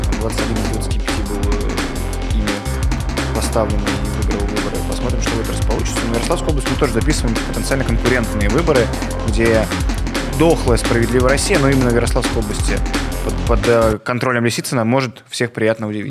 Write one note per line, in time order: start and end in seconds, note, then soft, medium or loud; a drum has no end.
0.00 0.48 G#1 loud
0.00 13.93 F3 medium
0.00 13.93 C4 medium
0.00 4.20 G4 medium
0.00 kick loud
0.00 closed hi-hat loud
0.00 closed hi-hat medium
0.12 snare soft
0.12 snare medium
0.12 closed hi-hat soft
0.21 kick medium
0.21 closed hi-hat medium
0.30 snare soft
0.39 snare loud
0.39 closed hi-hat loud
0.39 closed hi-hat medium
0.48 0.76 G1 loud
0.56 snare loud
0.56 snare soft
0.56 closed hi-hat medium
0.56 open hi-hat medium
0.65 snare medium
0.73 0.90 F#1 loud
0.73 closed hi-hat loud
0.73 closed hi-hat medium
0.91 kick loud
0.91 closed hi-hat medium
1.00 snare medium
1.08 1.42 D#1 loud
1.08 snare loud
1.08 closed hi-hat loud
1.08 closed hi-hat medium
1.17 kick medium
1.17 closed hi-hat soft
1.26 closed hi-hat medium
1.26 open hi-hat medium
1.35 closed hi-hat soft
1.43 1.94 F1 loud
1.43 kick loud
1.43 closed hi-hat medium
1.52 snare medium
1.61 kick medium
1.61 closed hi-hat medium
1.69 snare soft
1.78 snare loud
1.78 closed hi-hat medium
1.96 2.29 F1 loud
1.96 closed hi-hat medium
1.96 open hi-hat medium
2.13 closed hi-hat medium
2.22 snare medium
2.30 2.47 G#1 loud
2.30 kick loud
2.30 closed hi-hat medium
2.39 snare soft
2.48 snare loud
2.48 closed hi-hat loud
2.48 closed hi-hat medium
2.57 closed hi-hat soft
2.65 3.16 C2 loud
2.65 open hi-hat medium
2.74 closed hi-hat soft
2.83 kick loud
2.83 closed hi-hat medium
2.92 snare soft
2.92 snare medium
2.92 closed hi-hat soft
3.00 kick medium
3.00 closed hi-hat medium
3.09 snare soft
3.18 3.51 C2 loud
3.18 snare loud
3.18 closed hi-hat medium
3.35 snare soft
3.35 closed hi-hat medium
3.35 open hi-hat medium
3.44 snare soft
3.53 4.21 C2 loud
3.53 closed hi-hat medium
3.70 kick loud
3.70 snare soft
3.70 closed hi-hat medium
3.79 snare medium
3.87 snare loud
3.87 closed hi-hat medium
3.96 kick medium
3.96 closed hi-hat soft
4.05 closed hi-hat medium
4.05 open hi-hat medium
4.14 snare medium
4.14 closed hi-hat soft
4.22 4.73 F1 loud
4.22 9.78 C5 medium
4.22 kick loud
4.22 closed hi-hat medium
4.31 snare medium
4.40 kick medium
4.40 closed hi-hat medium
4.49 snare soft
4.57 snare loud
4.57 closed hi-hat medium
4.75 5.08 F1 loud
4.75 closed hi-hat medium
4.75 open hi-hat medium
4.92 closed hi-hat medium
5.01 snare medium
5.10 6.10 G#1 loud
5.10 kick loud
5.10 closed hi-hat medium
5.18 snare soft
5.27 snare loud
5.27 closed hi-hat medium
5.36 closed hi-hat soft
5.44 open hi-hat medium
5.53 closed hi-hat soft
5.62 kick loud
5.62 closed hi-hat medium
5.71 snare soft
5.71 snare medium
5.71 closed hi-hat soft
5.79 kick medium
5.79 closed hi-hat medium
5.88 snare soft
5.97 snare loud
5.97 closed hi-hat medium
6.10 6.32 F#1 loud
6.14 snare loud
6.14 snare soft
6.14 closed hi-hat medium
6.14 open hi-hat medium
6.23 snare soft
6.32 6.48 E1 loud
6.32 closed hi-hat medium
6.49 kick loud
6.49 closed hi-hat medium
6.58 snare medium
6.67 7.00 D#1 loud
6.67 snare loud
6.67 closed hi-hat loud
6.67 closed hi-hat medium
6.75 kick medium
6.75 closed hi-hat soft
6.84 closed hi-hat medium
6.84 open hi-hat medium
6.93 closed hi-hat soft
7.01 7.52 F1 loud
7.01 kick loud
7.01 closed hi-hat loud
7.01 closed hi-hat medium
7.10 snare medium
7.19 kick medium
7.19 closed hi-hat medium
7.28 snare soft
7.36 snare loud
7.36 closed hi-hat loud
7.36 closed hi-hat medium
7.54 7.87 F1 loud
7.54 closed hi-hat medium
7.54 open hi-hat medium
7.71 closed hi-hat loud
7.71 closed hi-hat medium
7.80 snare medium
7.89 8.40 F1 loud
7.89 kick loud
7.89 closed hi-hat medium
7.97 snare soft
8.06 snare loud
8.06 closed hi-hat loud
8.06 closed hi-hat medium
8.15 closed hi-hat soft
8.23 closed hi-hat medium
8.23 open hi-hat medium
8.32 closed hi-hat soft
8.41 8.92 C2 loud
8.41 kick loud
8.41 closed hi-hat loud
8.41 closed hi-hat medium
8.50 snare medium
8.50 closed hi-hat soft
8.58 kick medium
8.58 snare loud
8.58 closed hi-hat medium
8.67 snare soft
8.76 snare loud
8.76 closed hi-hat loud
8.76 closed hi-hat medium
8.93 9.44 F1 loud
8.93 snare soft
8.93 closed hi-hat medium
8.93 open hi-hat medium
9.02 snare soft
9.11 closed hi-hat loud
9.11 closed hi-hat medium
9.20 snare soft
9.28 kick loud
9.28 closed hi-hat medium
9.37 snare soft
9.46 9.79 F2 loud
9.46 snare medium
9.46 closed hi-hat loud
9.46 closed hi-hat medium
9.54 kick medium
9.54 snare medium
9.54 closed hi-hat soft
9.54 closed hi-hat medium
9.63 snare soft
9.63 open hi-hat medium
9.72 snare medium
9.72 closed hi-hat soft
9.72 closed hi-hat medium
9.80 10.31 F1 loud
9.80 13.93 G4 medium
9.80 kick loud
9.80 closed hi-hat loud
9.80 closed hi-hat medium
9.89 snare medium
9.98 kick medium
9.98 closed hi-hat medium
10.07 snare soft
10.15 snare loud
10.15 closed hi-hat medium
10.33 10.66 F1 loud
10.33 closed hi-hat medium
10.33 open hi-hat medium
10.50 closed hi-hat medium
10.50 closed hi-hat loud
10.59 snare medium
10.68 11.65 G#1 loud
10.68 kick loud
10.68 closed hi-hat medium
10.76 snare soft
10.85 snare loud
10.85 closed hi-hat medium
10.85 closed hi-hat loud
10.94 closed hi-hat soft
11.03 open hi-hat medium
11.11 closed hi-hat soft
11.20 kick loud
11.20 closed hi-hat medium
11.20 closed hi-hat loud
11.29 snare soft
11.29 snare medium
11.29 closed hi-hat soft
11.37 kick medium
11.37 closed hi-hat medium
11.46 snare soft
11.55 snare loud
11.55 closed hi-hat medium
11.65 11.93 G1 loud
11.72 snare loud
11.72 snare soft
11.72 closed hi-hat medium
11.72 open hi-hat medium
11.81 snare medium
11.90 12.06 F#1 loud
11.90 closed hi-hat medium
12.07 kick loud
12.07 closed hi-hat medium
12.16 snare medium
12.25 12.58 D#1 loud
12.25 snare loud
12.25 closed hi-hat medium
12.25 closed hi-hat loud
12.33 kick medium
12.33 closed hi-hat soft
12.42 closed hi-hat medium
12.42 open hi-hat medium
12.51 closed hi-hat soft
12.59 13.10 F1 loud
12.59 kick loud
12.59 closed hi-hat medium
12.68 snare medium
12.77 kick medium
12.77 closed hi-hat medium
12.86 snare soft
12.94 snare loud
12.94 closed hi-hat medium
13.12 13.45 F1 loud
13.12 closed hi-hat medium
13.12 open hi-hat medium
13.29 closed hi-hat medium
13.38 snare medium
13.47 13.63 G#1 loud
13.47 kick loud
13.47 closed hi-hat medium
13.55 snare soft
13.64 snare loud
13.64 closed hi-hat medium
13.64 closed hi-hat loud
13.73 closed hi-hat soft
13.82 13.93 C2 loud
13.82 open hi-hat medium